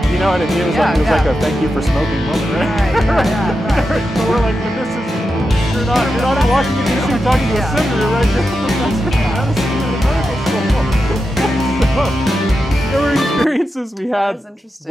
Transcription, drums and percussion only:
0.03 kick medium
0.03 open hi-hat soft
0.49 snare loud
0.49 open hi-hat medium
0.95 kick medium
0.95 open hi-hat soft
1.08 snare soft
1.19 kick medium
1.41 snare medium
1.41 open hi-hat soft
1.87 kick medium
1.87 open hi-hat soft
2.33 snare loud
2.33 open hi-hat soft
2.78 kick loud
2.78 open hi-hat soft
3.01 kick medium
3.24 snare loud
3.24 open hi-hat soft
3.70 kick medium
3.70 open hi-hat soft
3.93 snare soft
4.16 snare loud
4.16 open hi-hat soft
4.38 kick medium
5.07 snare soft
5.17 high tom medium
5.29 mid tom medium
5.40 floor tom medium
5.51 kick medium
5.51 crash loud
5.73 ride medium
5.96 snare loud
5.96 ride medium
6.19 ride medium
6.41 kick loud
6.41 ride medium
6.64 ride medium
6.86 snare loud
6.86 ride medium
7.10 ride medium
7.32 kick medium
7.32 ride medium
7.56 ride medium
7.77 snare loud
7.77 ride medium
8.01 ride medium
8.23 kick loud
8.23 ride medium
8.47 ride medium
8.69 snare loud
8.69 ride medium
8.90 ride medium
9.13 kick loud
9.13 ride medium
9.35 ride medium
9.57 snare loud
9.57 ride medium
9.80 ride medium
10.02 kick loud
10.02 ride medium
10.24 ride medium
10.46 snare loud
10.46 ride medium
10.70 kick loud
10.70 ride medium
10.92 kick medium
10.92 ride medium
11.16 ride medium
11.37 snare loud
11.37 ride medium
11.60 ride medium
11.82 kick loud
11.82 ride medium
12.05 ride medium
12.27 snare medium
12.27 ride medium
12.49 kick medium
12.49 ride medium
12.71 kick medium
12.71 open hi-hat medium
12.94 open hi-hat soft
13.16 snare loud
13.16 open hi-hat medium
13.39 open hi-hat soft

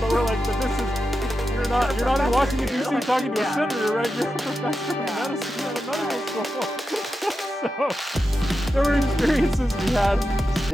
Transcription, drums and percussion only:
0.10 closed hi-hat medium
0.10 open hi-hat medium
0.27 closed hi-hat medium
0.27 ride medium
0.45 closed hi-hat medium
0.45 ride medium
0.53 closed hi-hat soft
0.62 closed hi-hat medium
0.62 ride medium
0.70 snare soft
0.79 snare medium
0.79 closed hi-hat medium
0.79 ride medium
0.87 snare soft
0.96 closed hi-hat medium
0.96 ride medium
1.13 snare loud
1.13 closed hi-hat medium
1.13 ride medium
1.22 snare loud
1.22 ride medium
1.30 snare loud
1.30 closed hi-hat medium
1.30 ride medium
1.39 snare loud
1.39 ride medium
1.47 closed hi-hat medium
1.47 ride medium
1.65 closed hi-hat loud
1.65 ride medium
1.73 snare soft
1.82 snare loud
1.82 closed hi-hat medium
1.82 ride medium
1.90 snare loud
1.90 closed hi-hat soft
1.90 ride medium
1.99 closed hi-hat medium
1.99 ride medium
2.07 snare soft
2.16 closed hi-hat medium
2.16 ride medium
2.25 snare soft
2.33 snare medium
2.33 closed hi-hat medium
2.33 ride medium
2.37 snare medium
2.37 ride medium
2.42 snare loud
2.42 ride medium
2.50 closed hi-hat medium
2.50 ride medium
2.59 snare loud
2.59 closed hi-hat soft
2.59 ride medium
2.67 kick loud
2.67 snare soft
2.67 closed hi-hat medium
2.85 closed hi-hat medium
3.02 kick medium
3.02 snare medium
3.02 closed hi-hat loud
3.19 closed hi-hat medium
3.36 kick loud
3.36 snare medium
3.36 closed hi-hat loud
3.53 closed hi-hat medium
3.70 kick loud
3.70 snare medium
3.70 closed hi-hat loud
3.87 closed hi-hat medium
4.05 kick medium
4.05 snare medium
4.05 closed hi-hat medium
4.22 closed hi-hat medium
4.39 kick loud
4.39 snare medium
4.39 closed hi-hat loud
4.56 closed hi-hat medium
4.73 kick loud
4.73 snare medium
4.73 closed hi-hat loud
4.90 closed hi-hat medium
5.07 kick loud
5.07 snare medium
5.07 closed hi-hat loud
5.25 closed hi-hat medium
5.42 kick loud
5.42 snare medium
5.42 closed hi-hat medium
5.59 snare medium
5.59 closed hi-hat medium
5.76 kick loud
5.76 snare medium
5.76 closed hi-hat loud
5.93 snare medium
5.93 closed hi-hat medium
6.10 kick loud
6.10 snare medium
6.10 closed hi-hat loud
6.27 snare medium
6.27 closed hi-hat medium
6.45 kick loud
6.45 snare medium
6.45 closed hi-hat loud
6.62 snare medium
6.62 closed hi-hat medium
6.79 kick loud
6.79 snare medium
6.79 closed hi-hat medium
6.87 snare medium
6.96 snare loud
6.96 closed hi-hat medium
7.05 snare medium
7.13 kick loud
7.13 snare loud
7.13 closed hi-hat medium
7.22 snare medium
7.30 snare loud
7.30 closed hi-hat medium
7.39 snare medium
7.90 snare medium
7.99 snare medium
8.07 snare medium
8.16 kick loud
8.16 closed hi-hat loud
8.16 ride medium
8.16 crash loud
8.33 closed hi-hat medium
8.33 open hi-hat medium
8.42 snare soft
8.50 snare loud
8.50 closed hi-hat loud
8.50 ride medium
8.67 kick loud
8.67 closed hi-hat medium
8.67 ride medium
8.85 closed hi-hat loud
8.85 ride medium
8.93 snare soft
9.02 snare soft
9.02 closed hi-hat medium
9.02 ride medium
9.10 snare soft
9.19 snare loud
9.19 closed hi-hat loud
9.19 ride medium
9.36 closed hi-hat medium
9.36 ride medium
9.45 snare soft
9.53 kick loud
9.53 closed hi-hat loud
9.53 ride medium
9.70 closed hi-hat medium
9.70 ride medium
9.79 snare soft
9.87 snare loud
9.87 closed hi-hat loud
9.87 ride medium
9.96 snare soft
10.05 kick loud
10.05 closed hi-hat medium
10.05 ride medium
10.22 closed hi-hat loud
10.22 ride medium
10.30 snare soft
10.39 kick loud
10.39 closed hi-hat medium
10.39 ride medium
10.47 snare soft
10.56 snare loud
10.56 closed hi-hat loud
10.56 ride medium

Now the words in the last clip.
But we're like, but this is you're But not you're you're, not in Washington here, D.C. like, talking to yeah. a senator, right? You're a professor Yeah. of medicine at a medical Right. school. so there were Hmm. experiences we had interesting.